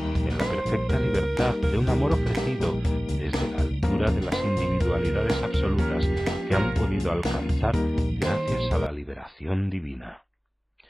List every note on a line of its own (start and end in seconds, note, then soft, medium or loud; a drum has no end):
0.00 0.12 D#2 loud
0.00 0.25 G3 loud
0.00 3.79 G3 medium
0.00 0.25 A#3 loud
0.00 5.74 A#3 medium
0.00 0.25 D#4 loud
0.00 3.79 D#4 medium
0.00 0.28 G4 loud
0.00 0.25 A#4 loud
0.15 0.47 A#1 medium
0.15 kick medium
0.15 closed hi-hat medium
0.29 snare soft
0.40 0.57 G3 medium
0.40 0.57 A#3 medium
0.40 0.57 D#4 medium
0.40 0.57 G4 medium
0.40 0.57 A#4 medium
0.40 0.85 C5 loud
0.40 finger snap loud
0.40 snare loud
0.40 closed hi-hat loud
0.65 0.76 A#1 medium
0.65 0.82 G3 medium
0.65 0.82 A#3 medium
0.65 0.82 D#4 medium
0.65 0.82 G4 medium
0.65 0.82 A#4 medium
0.65 closed hi-hat medium
0.77 1.09 A#1 medium
0.89 1.23 G3 medium
0.89 1.24 A#3 medium
0.89 1.24 D#4 medium
0.89 1.24 G4 medium
0.89 1.58 A#4 loud
0.89 1.24 C5 medium
0.89 kick medium
0.89 closed hi-hat medium
1.14 1.35 C#2 loud
1.14 closed hi-hat medium
1.37 1.49 C2 loud
1.37 1.72 G3 medium
1.37 1.73 A#3 medium
1.37 1.73 D#4 medium
1.37 1.44 F#4 medium
1.37 1.73 A#4 medium
1.37 finger snap medium
1.37 snare loud
1.37 closed hi-hat loud
1.45 1.76 G4 medium
1.62 1.73 C2 medium
1.62 1.74 A#4 medium
1.62 kick medium
1.62 open hi-hat medium
1.75 1.86 C#2 medium
1.87 2.08 D#2 loud
1.87 2.21 G3 medium
1.87 2.21 A#3 medium
1.87 2.21 D#4 medium
1.87 2.21 G4 medium
1.87 2.81 G4 medium
1.87 2.21 A#4 loud
1.87 kick loud
1.87 closed hi-hat medium
2.11 2.43 A#1 loud
2.11 kick loud
2.11 closed hi-hat medium
2.25 snare soft
2.35 2.53 G3 medium
2.35 2.53 A#3 medium
2.35 2.53 D#4 medium
2.35 2.53 G4 medium
2.35 2.53 A#4 medium
2.35 finger snap loud
2.35 snare loud
2.35 closed hi-hat loud
2.59 2.70 A#1 medium
2.59 2.77 G3 medium
2.59 2.77 A#3 medium
2.59 2.78 D#4 medium
2.59 2.78 G4 medium
2.59 2.78 A#4 medium
2.59 snare soft
2.59 closed hi-hat medium
2.72 3.04 A#1 medium
2.84 3.19 G3 medium
2.84 3.19 A#3 medium
2.84 3.19 D#4 medium
2.84 3.19 G4 medium
2.84 3.20 A#4 medium
2.84 kick medium
2.84 closed hi-hat medium
3.09 3.31 C#2 medium
3.09 closed hi-hat medium
3.33 3.44 C2 medium
3.33 3.68 G3 medium
3.33 3.68 A#3 medium
3.33 3.68 D#4 medium
3.33 3.68 G4 medium
3.33 3.68 A#4 loud
3.33 finger snap medium
3.33 snare loud
3.33 closed hi-hat medium
3.58 3.69 C2 medium
3.58 kick medium
3.58 closed hi-hat medium
3.71 3.81 C#2 medium
3.83 4.04 D#2 loud
3.83 4.17 F3 loud
3.83 7.70 F3 medium
3.83 4.17 A#3 loud
3.83 4.17 C#4 loud
3.83 7.70 C#4 medium
3.83 4.18 F4 loud
3.83 4.18 A#4 loud
3.83 kick loud
3.83 closed hi-hat medium
4.07 4.39 F1 medium
4.07 kick loud
4.07 closed hi-hat medium
4.21 snare soft
4.31 4.49 F3 medium
4.31 4.48 A#3 medium
4.31 4.49 C#4 medium
4.31 4.49 F4 medium
4.31 4.49 A#4 medium
4.31 4.82 C5 loud
4.31 finger snap loud
4.31 snare loud
4.31 closed hi-hat loud
4.56 4.67 A#1 medium
4.56 4.73 F3 medium
4.56 4.73 A#3 medium
4.56 4.73 C#4 medium
4.56 4.73 F4 medium
4.56 4.74 A#4 medium
4.56 snare soft
4.56 closed hi-hat medium
4.68 5.00 A#1 medium
4.80 5.15 F3 medium
4.80 5.15 A#3 medium
4.80 5.15 C#4 medium
4.80 5.16 F4 medium
4.80 5.53 A#4 loud
4.80 5.16 A#4 medium
4.80 kick loud
4.80 closed hi-hat medium
5.04 5.26 C#2 medium
5.04 closed hi-hat medium
5.29 5.40 C2 medium
5.29 5.64 F3 medium
5.29 5.64 A#3 medium
5.29 5.64 C#4 medium
5.29 5.65 F4 medium
5.29 5.36 A#4 medium
5.29 finger snap medium
5.29 snare loud
5.29 closed hi-hat medium
5.37 5.68 C5 medium
5.53 5.64 C2 medium
5.53 5.76 A#4 medium
5.53 kick medium
5.53 closed hi-hat medium
5.66 5.77 C#2 medium
5.74 7.72 G#3 medium
5.74 5.80 F#4 medium
5.74 6.76 G4 medium
5.78 6.00 D#2 loud
5.78 6.13 F3 loud
5.78 6.13 A#3 medium
5.78 5.89 C#4 medium
5.78 6.13 C#4 medium
5.78 6.13 F4 medium
5.78 5.89 F4 medium
5.78 5.89 A#4 medium
5.78 6.13 A#4 loud
5.78 kick loud
5.78 closed hi-hat medium
6.02 6.35 F1 medium
6.02 kick medium
6.02 closed hi-hat medium
6.16 snare soft
6.26 6.45 F3 medium
6.26 6.45 A#3 medium
6.26 6.45 C#4 medium
6.26 6.45 F4 medium
6.26 6.45 G4 medium
6.26 finger snap loud
6.26 snare loud
6.26 closed hi-hat loud
6.51 6.62 A#1 medium
6.51 6.69 F3 medium
6.51 6.69 A#3 medium
6.51 6.69 C#4 medium
6.51 6.87 C#4 medium
6.51 6.87 F4 medium
6.51 6.69 F4 medium
6.51 6.87 A#4 loud
6.51 6.69 C5 medium
6.51 closed hi-hat medium
6.64 7.00 A#1 medium
6.76 7.10 F3 medium
6.76 7.10 A#3 medium
6.76 6.82 C4 medium
6.76 7.11 F4 medium
6.76 7.11 G#4 medium
6.76 kick medium
6.76 closed hi-hat medium
6.82 7.13 C#4 medium
7.00 7.22 C#2 medium
7.00 closed hi-hat medium
7.23 7.35 C2 medium
7.23 7.59 F3 medium
7.23 7.59 A#3 medium
7.23 7.59 C#4 medium
7.23 7.59 F4 medium
7.23 7.59 A#4 medium
7.23 finger snap medium
7.23 snare loud
7.23 closed hi-hat medium
7.49 7.60 C2 medium
7.49 kick medium
7.49 closed hi-hat medium
7.61 7.72 C#2 medium
7.72 7.95 D#2 loud
7.72 8.87 G3 medium
7.72 8.08 G3 loud
7.72 8.87 A#3 medium
7.72 8.08 A#3 loud
7.72 8.87 D#4 medium
7.72 8.08 D#4 loud
7.72 8.08 G4 loud
7.72 8.08 A#4 loud
7.72 kick loud
7.72 closed hi-hat medium
7.98 8.19 A#1 medium
7.98 kick medium
7.98 closed hi-hat medium
8.22 8.49 D#3 loud
8.22 8.40 G3 medium
8.22 8.40 A#3 medium
8.22 8.40 D#4 medium
8.22 8.40 G4 medium
8.22 8.40 C5 medium
8.22 8.76 C5 loud
8.22 finger snap loud
8.22 snare loud
8.22 closed hi-hat loud
8.47 8.87 A#1 medium
8.47 8.64 G3 medium
8.47 8.65 A#3 medium
8.47 8.65 D#4 medium
8.47 8.65 G4 medium
8.47 8.65 C5 medium
8.47 closed hi-hat medium
8.71 8.87 G3 medium
8.71 8.87 A#3 medium
8.71 8.87 D#4 medium
8.71 8.87 G4 medium
8.71 8.87 A#4 medium
8.71 8.87 A#4 loud
8.71 kick medium
8.71 closed hi-hat medium